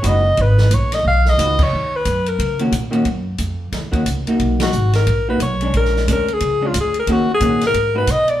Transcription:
0.02 0.36 F#1 medium
0.02 0.21 G#3 medium
0.02 0.22 D#4 medium
0.02 0.22 F#4 medium
0.02 0.22 B4 medium
0.02 kick soft
0.02 hi-hat pedal medium
0.02 ride medium
0.08 0.43 D#5 medium
0.37 0.70 G#1 medium
0.37 kick soft
0.37 ride medium
0.42 0.76 B4 medium
0.58 snare medium
0.71 1.03 A#1 medium
0.71 0.96 C#5 medium
0.71 kick soft
0.71 hi-hat pedal medium
0.71 ride medium
0.92 1.06 D#5 medium
0.92 snare soft
0.92 ride medium
1.05 1.37 B1 medium
1.05 1.31 F5 loud
1.05 kick soft
1.25 snare soft
1.30 1.65 D#5 medium
1.38 1.71 C#2 medium
1.38 1.57 G#3 medium
1.38 1.57 D#4 medium
1.38 1.57 F#4 medium
1.38 1.57 B4 medium
1.38 kick soft
1.38 hi-hat pedal medium
1.38 ride medium
1.59 kick medium
1.59 crash medium
1.64 1.98 C#5 medium
1.73 2.05 D#2 medium
1.96 2.30 B4 medium
2.05 2.38 F#2 medium
2.05 kick soft
2.05 hi-hat pedal soft
2.05 ride medium
2.26 2.61 A#4 medium
2.26 ride soft
2.39 2.71 C#3 medium
2.39 kick soft
2.39 ride medium
2.59 2.71 D#3 medium
2.59 2.71 A#3 medium
2.59 2.71 C#4 medium
2.59 2.72 F#4 medium
2.59 ride soft
2.72 3.04 A#2 medium
2.72 kick soft
2.72 hi-hat pedal medium
2.72 ride medium
2.91 3.03 D#3 medium
2.91 3.03 A#3 medium
2.91 3.04 C#4 medium
2.91 3.04 F#4 medium
2.91 ride soft
3.05 3.38 F#2 medium
3.05 kick soft
3.05 ride medium
3.38 3.71 F2 medium
3.38 kick soft
3.38 hi-hat pedal medium
3.38 ride medium
3.72 3.92 D#2 medium
3.72 kick soft
3.72 snare soft
3.72 ride medium
3.92 4.04 D#3 medium
3.92 4.04 A#3 medium
3.92 4.04 C#4 medium
3.92 4.04 F#4 medium
3.92 muted upright bass stroke soft
3.92 kick medium
3.92 ride soft
4.06 4.25 C#2 medium
4.06 kick soft
4.06 hi-hat pedal medium
4.06 ride medium
4.27 4.71 A#3 medium
4.27 4.71 D#4 medium
4.27 4.72 F#4 medium
4.27 muted upright bass stroke soft
4.27 ride soft
4.39 4.72 B1 medium
4.39 kick soft
4.39 ride medium
4.60 4.93 F#4 medium
4.60 snare medium
4.60 ride medium
4.72 5.05 G#1 medium
4.72 hi-hat pedal medium
4.93 5.26 A#4 medium
4.93 snare soft
4.93 ride soft
5.07 5.39 A#1 medium
5.07 kick soft
5.07 ride medium
5.29 5.39 A#3 medium
5.29 5.39 D#4 medium
5.29 5.40 F#4 medium
5.29 5.41 B4 medium
5.40 5.72 B1 medium
5.40 5.72 C#5 medium
5.40 kick soft
5.40 hi-hat pedal soft
5.40 ride medium
5.61 6.05 G#3 medium
5.61 6.05 C#4 medium
5.61 6.06 D4 medium
5.61 ride soft
5.74 6.06 A#1 medium
5.74 6.07 A#4 medium
5.74 kick soft
5.74 ride medium
5.85 snare soft
5.96 snare soft
6.08 6.40 D2 medium
6.08 6.26 G#3 medium
6.08 6.26 C#4 medium
6.08 6.26 D4 medium
6.08 kick soft
6.08 hi-hat pedal medium
6.08 ride medium
6.13 6.35 A#4 medium
6.28 ride soft
6.33 6.69 G#4 medium
6.40 6.73 C#2 medium
6.40 kick soft
6.40 ride medium
6.61 6.73 G#3 medium
6.61 6.73 C#4 medium
6.61 6.73 D4 medium
6.67 6.77 F4 medium
6.74 7.06 D2 medium
6.74 kick soft
6.74 hi-hat pedal medium
6.74 ride medium
6.81 6.97 G#4 medium
6.94 ride soft
7.00 7.14 A#4 medium
7.07 7.40 D#2 medium
7.07 7.26 D#3 medium
7.07 7.26 A#3 medium
7.07 7.27 C#4 medium
7.07 7.27 F#4 medium
7.07 kick soft
7.07 ride medium
7.12 7.30 F#4 medium
7.35 7.62 G#4 medium
7.40 7.73 A#2 medium
7.40 7.59 D#3 medium
7.40 7.59 A#3 medium
7.40 7.60 C#4 medium
7.40 7.60 F#4 medium
7.40 kick soft
7.40 hi-hat pedal soft
7.40 ride medium
7.61 snare soft
7.61 ride soft
7.67 7.95 A#4 medium
7.74 8.07 G#2 medium
7.74 kick soft
7.74 ride medium
7.95 8.06 G#3 medium
7.95 8.07 D#4 medium
7.95 8.07 F#4 medium
7.95 8.07 B4 medium
7.95 8.13 B4 medium
8.07 8.40 B2 medium
8.07 kick soft
8.07 hi-hat pedal medium
8.07 ride medium
8.11 8.32 D#5 medium
8.28 8.40 D5 medium
8.28 ride soft

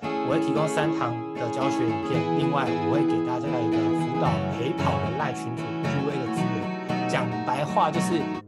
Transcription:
0.02 0.28 A3 medium
0.02 0.30 C#4 medium
0.02 0.30 E4 medium
0.02 0.30 G#4 medium
0.30 0.54 A3 medium
0.30 0.55 C#4 medium
0.30 0.56 E4 medium
0.30 0.56 G#4 medium
0.55 0.80 A3 medium
0.55 0.81 C#4 medium
0.55 0.82 E4 medium
0.55 0.83 G#4 medium
0.81 0.98 A3 medium
0.81 0.98 C#4 medium
0.81 0.98 E4 medium
0.81 0.97 G#4 medium
0.98 1.35 C#4 soft
0.98 1.35 E4 medium
0.98 1.35 G#4 medium
1.35 1.59 A3 medium
1.35 1.59 C#4 medium
1.35 1.60 E4 medium
1.35 1.60 G#4 medium
1.60 1.77 A3 medium
1.60 1.77 C#4 medium
1.60 1.77 E4 medium
1.60 1.76 G#4 medium
1.77 1.87 C#4 soft
1.77 1.88 E4 medium
1.77 1.88 G#4 medium
1.88 2.04 A3 medium
1.88 2.04 C#4 medium
1.88 2.02 E4 medium
1.88 2.01 G#4 medium
2.03 2.13 C#4 soft
2.03 2.13 E4 medium
2.03 2.14 G#4 medium
2.13 2.38 E3 medium
2.13 2.39 B3 medium
2.13 2.40 E4 medium
2.13 2.40 G#4 medium
2.39 2.64 E3 medium
2.39 2.65 B3 medium
2.39 2.65 E4 medium
2.39 2.66 G#4 medium
2.66 2.92 E3 medium
2.66 2.92 B3 medium
2.66 2.93 E4 medium
2.66 2.94 G#4 medium
2.93 3.09 E3 medium
2.93 3.09 B3 medium
2.93 3.09 E4 medium
2.93 3.07 G#4 medium
3.08 3.46 B3 soft
3.08 3.46 E4 soft
3.08 3.46 G#4 medium
3.45 3.70 E3 medium
3.45 3.71 B3 medium
3.45 3.72 E4 medium
3.45 3.72 G#4 medium
3.72 3.88 E3 medium
3.72 3.88 B3 medium
3.72 3.88 E4 medium
3.72 3.87 G#4 medium
3.89 3.98 B3 soft
3.89 3.99 E4 soft
3.89 3.99 G#4 medium
3.98 4.14 E3 medium
3.98 4.15 B3 medium
3.98 4.14 E4 medium
3.98 4.13 G#4 medium
4.14 4.25 B3 medium
4.14 4.26 E4 soft
4.14 4.25 G#4 medium
4.25 4.51 F#2 medium
4.25 4.52 C#3 medium
4.25 4.50 E3 medium
4.25 4.51 A3 medium
4.25 4.52 C#4 medium
4.25 4.52 F#4 medium
4.51 4.77 E3 medium
4.51 4.78 A3 medium
4.51 4.78 C#4 medium
4.51 4.79 F#4 medium
4.78 5.04 F#2 medium
4.78 5.04 C#3 medium
4.78 5.02 E3 medium
4.78 5.03 A3 medium
4.78 5.04 C#4 loud
4.78 5.05 F#4 loud
5.03 5.20 E3 medium
5.03 5.20 A3 medium
5.03 5.19 C#4 medium
5.03 5.18 F#4 medium
5.19 5.56 E3 soft
5.19 5.57 A3 soft
5.19 5.57 C#4 medium
5.19 5.57 F#4 medium
5.57 5.83 E3 medium
5.57 5.83 A3 medium
5.57 5.84 C#4 medium
5.57 5.84 F#4 medium
5.83 5.99 F#2 medium
5.83 5.99 C#3 medium
5.83 5.99 E3 medium
5.83 5.99 A3 medium
5.83 5.98 C#4 medium
5.83 5.98 F#4 medium
5.99 6.08 E3 soft
5.99 6.09 A3 soft
5.99 6.10 C#4 medium
5.99 6.09 F#4 medium
6.09 6.25 E3 medium
6.09 6.25 A3 medium
6.09 6.26 C#4 medium
6.09 6.25 F#4 medium
6.26 6.36 E3 soft
6.26 6.36 A3 medium
6.26 6.37 C#4 medium
6.26 6.36 F#4 medium
6.36 6.62 B2 medium
6.36 6.60 F#3 medium
6.36 6.61 A3 medium
6.36 6.62 D#4 medium
6.36 6.63 F#4 medium
6.61 6.88 F#3 medium
6.61 6.88 A3 medium
6.61 6.88 D#4 medium
6.61 6.88 F#4 medium
6.89 7.15 B2 medium
6.89 7.14 F#3 medium
6.89 7.15 A3 medium
6.89 7.15 D#4 medium
6.89 7.15 F#4 medium
7.15 7.31 F#3 medium
7.15 7.31 A3 medium
7.15 7.31 D#4 medium
7.15 7.30 F#4 medium
7.31 7.67 A3 medium
7.31 7.68 D#4 medium
7.31 7.68 F#4 medium
7.68 7.93 F#3 medium
7.68 7.93 A3 medium
7.68 7.93 D#4 medium
7.68 7.94 F#4 medium
7.94 8.09 B2 medium
7.94 8.10 F#3 loud
7.94 8.10 A3 medium
7.94 8.09 D#4 loud
7.94 8.07 F#4 medium
8.08 8.19 A3 medium
8.08 8.19 D#4 medium
8.08 8.19 F#4 medium
8.19 8.35 F#3 medium
8.19 8.36 A3 medium
8.19 8.34 D#4 medium
8.19 8.33 F#4 medium
8.34 8.41 A3 medium
8.34 8.41 D#4 soft
8.34 8.41 F#4 medium

